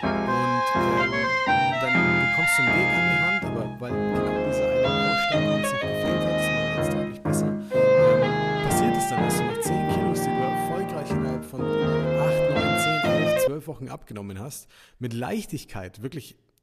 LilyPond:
<<
  \new Staff \with { instrumentName = "Bandoneon" } { \time 4/4 \key f \minor \tempo 4 = 124 r8 c''4. f''16 des''16 c''8 g''8 e''16 f''16~ | f''2. r4 | \key aes \major r1 | r1 |
r1 | r1 | r1 | }
  \new Staff \with { instrumentName = "Violin" } { \time 4/4 \key f \minor aes''2 c'''4 bes''4 | aes''4 bes''8 aes''2 r8 | \key aes \major aes'4 c''4 f''4 \tuplet 3/2 { ees''4 des''8 } | ees''4 ees''4. r4. |
c''4 aes'4 g'4 \tuplet 3/2 { aes'4 bes'8 } | g'4 g'4. r4. | bes'4 c''4 f''4 \tuplet 3/2 { ees''4 c''8 } | }
  \new Staff \with { instrumentName = "Grand piano" } { \clef bass \time 4/4 \key f \minor <c, c f aes f'>8 r4 <c, c f aes f'>8 <c, c g bes e'>8 r8 <g,, g, c g bes e'>8 r8 | <f, c f aes ees'>8 r4 <c, c f aes ees'>8 <f, c f aes ees'>8 r8 <c, c f aes ees'>8 r8 | \key aes \major <aes,, aes, ees aes c' aes'>8 <ees,, ees, ees aes c' aes'>4. <des, des ees aes des' aes'>8 r8 <aes,, aes, ees aes des' aes'>8 r8 | <aes,, aes, ees aes c' aes'>8 <ees,, ees, ees aes c' aes'>4. <des, des ees aes des' f'>8 r8 <aes,, aes, ees aes des' f'>8 r8 |
<aes,, aes, c aes bes ees'>8 <ees,, ees, c aes bes ees'>4. <bes,, bes, d aes bes f'>8 r8 <f,, f, d aes bes f'>8 r8 | <ees, ees g bes g'>8 <bes,, bes, ees g bes g'>2~ <bes,, bes, ees g bes g'>8 <ees, ees g bes g'>8 r8 | <aes,, aes, ees bes c' aes'>8 <ees,, ees, ees bes c' aes'>4. <a,, a, ees a c' f'>8 r8 <a,, a, ees a c' f'>8 r8 | }
>>